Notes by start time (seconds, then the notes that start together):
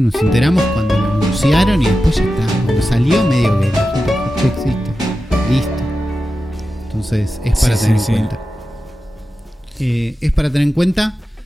0.14 A4
0.26 D2 D3 F#3 A3 C#4 D4 F#4, brush sweep, kick
0.58 D3 F#3 A3 C#4 F#4 C#5, snare, hi-hat pedal
0.89 A1 D3 F#3 A3 C#4 F#4 D5, brush sweep, kick
1.21 D3 F#3 A3 C#4 D4 F#4 A4, snare, hi-hat pedal
1.41 C#5, snare
1.52 G1 D3 F#3 B3 D4 G4 B4, brush sweep, kick
1.84 D3 F#3 G3 B3 D4 F#4 G4 A4, snare, hi-hat pedal
2.04 snare
2.16 C#2 D3 F#3 B3 D4 G4, brush sweep, kick
2.47 B1 D3 F#3 B3 D4 G4, snare, hi-hat pedal
2.67 G3 A3 C#4 G4 A4
2.78 A1 C#3 E3 A3 C#4 G4, brush sweep, kick
3.09 C#3 E3 G3 A3 C#4 E4 G4 C#5, snare, hi-hat pedal
3.30 snare
3.41 B1 C#3 E3 A3 C#4 G4 D5, brush sweep, kick
3.63 C#5
3.73 C#2 C#3 E3 A3 C#4 G4 E5, snare, hi-hat pedal
3.93 F#3 A3 D4 F#4, snare
4.03 D2 D3 F#3 A3 D4 F#4, brush sweep, kick
4.08 D5
4.34 D3 F#3 A3 D4 F#4, snare, hi-hat pedal
4.57 F#3 A3 D4 F#4
4.67 A1 D3 F#3 A3 D4 F#4, brush sweep, kick
4.99 D3 F#3 A3 D4 F#4, snare, hi-hat pedal
5.30 D2 D3 F#3 A3 D4 F#4 A4 D5, kick, crash
5.51 cymbal swell
5.64 C#5
5.72 E5
5.80 A5
5.89 D6
5.99 F#6
6.09 C#7